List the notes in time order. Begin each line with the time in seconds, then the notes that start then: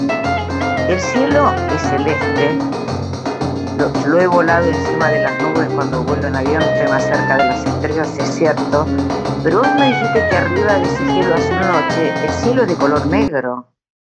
Already playing: A#2
0.08 A#1 G#3 C#4 F4 E5, pandeiro
0.22 F2 F5, pandeiro
0.38 G#4, pandeiro
0.48 G#3 C#4 F4 C5, pandeiro
0.60 F#1 D#3 A3 C4 F5, pandeiro
0.76 F1 F2 D#5, pandeiro
0.91 C#5, pandeiro
1.01 D#3 A3 C4 C5, pandeiro
1.15 A#4, pandeiro
1.29 F2 C3 A4, pandeiro
1.43 D#3 A3 C4 F#4, pandeiro
1.56 F4, pandeiro
1.67 F1 E4, pandeiro
1.82 F#1 F#2 D#3 A#3 C#4 F#4, pandeiro
1.97 G#4, pandeiro
2.08 C5, pandeiro
2.19 F#1 D#3 A#3 C#4 A4, pandeiro
2.35 A#1 F#2 A#4, pandeiro
2.48 D#3 A#3 C#4, pandeiro
2.60 pandeiro
2.72 A#1 A#3 F4 G#4, pandeiro
2.88 F#1 F#3, pandeiro
3.02 pandeiro
3.13 pandeiro
3.25 A#3 F4 G#4, pandeiro
3.41 F#2 C#3, pandeiro
3.55 A#3 F4 G#4, pandeiro
3.67 pandeiro
3.79 C#2, pandeiro
3.94 A#1 A#2 G#3 C#4 F4, pandeiro
4.09 pandeiro
4.20 pandeiro
4.32 A#1 G#3 C#4 F4, pandeiro
4.48 F2 A#4, pandeiro
4.61 G#3 C#4 F4, pandeiro
4.73 pandeiro
4.85 B1 A#3 D#4 G4, pandeiro
5.00 C2 C3 D#5, pandeiro
5.15 pandeiro
5.27 C5, pandeiro
5.38 A#3 D#4 G4, pandeiro
5.54 G2 C3, pandeiro
5.69 A#3 D#4 G4, pandeiro
5.81 pandeiro
5.90 D#2, pandeiro
6.06 F2 F3 C4 D#4 A4, pandeiro
6.21 pandeiro
6.34 pandeiro
6.45 F2 C4 D#4 A4, pandeiro
6.60 C2 C3 D#5, pandeiro
6.75 C4 D#4 A4, pandeiro
6.87 pandeiro
6.97 C2 C4 D#4 A4, pandeiro
7.13 C2 F3 C4 D#4 A4 A5, pandeiro
7.28 pandeiro
7.39 D#1 F5, pandeiro
7.51 C4 D#4 A4, pandeiro
7.66 F1 C3, pandeiro
7.80 C4 D#4 A4, pandeiro
7.91 A1, pandeiro
8.04 pandeiro
8.19 A#1 A#2 G#3 C#4 F4, pandeiro
8.33 pandeiro
8.45 pandeiro
8.57 A#1 G#3 C#4 F4, pandeiro
8.72 F2 F3, pandeiro
8.86 G#3 C#4 F4, pandeiro
8.98 pandeiro
9.10 C2 G#3 B3 F4, pandeiro
9.25 C#2 C#3, pandeiro
9.39 pandeiro
9.51 pandeiro
9.63 G#3 B3 F4 G5, pandeiro
9.77 G#2 C#3 G#5, pandeiro
9.91 G#3 B3 F4 F#5, pandeiro
10.02 F5, pandeiro
10.15 F2 D#5, pandeiro
10.30 F#2 D#3 A#3 C#4 C#5, pandeiro
10.45 C5, pandeiro
10.56 A#4, pandeiro
10.68 F#2 D#3 A#3 C#4 G#4, pandeiro
10.83 C#2 C#3 A#4, pandeiro
10.96 D#3 A#3 C#4 C5, pandeiro
11.08 G#4, pandeiro
11.20 C#2 D#3 A3 C4 A#4, pandeiro
11.36 F2 A4, pandeiro
11.51 F#4, pandeiro
11.61 F4, pandeiro
11.74 D#3 A3 C4 E4, pandeiro
11.89 C3 F3 D#4, pandeiro
12.03 D#3 A3 C4, pandeiro
12.16 pandeiro
12.26 F2, pandeiro
12.42 A#1 A#2 F3 G#3 C#4, pandeiro
12.57 pandeiro
12.68 pandeiro
12.79 A#1 F3 G#3 C#4, pandeiro
12.93 F2, pandeiro
13.09 F3 G#3 C#4, pandeiro
13.21 pandeiro